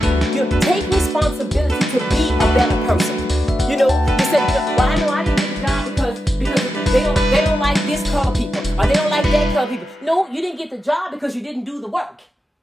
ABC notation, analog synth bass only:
X:1
M:4/4
L:1/16
Q:"Swing 16ths" 1/4=101
K:Em
V:1 name="Analog synth bass" clef=bass
D,,2 z E,, z D,, D,, z3 D,,2 z2 B,,, ^C,, | D,,2 z E,, z D,, D,, z3 D,,2 z4 | E,,,2 z A,,, z G,,, G,,, z3 G,,,2 z2 E,,, ^D,,, | E,,,2 z G,,, z E,,, E,,, z3 E,,,2 z2 E,,,2 |
z16 |]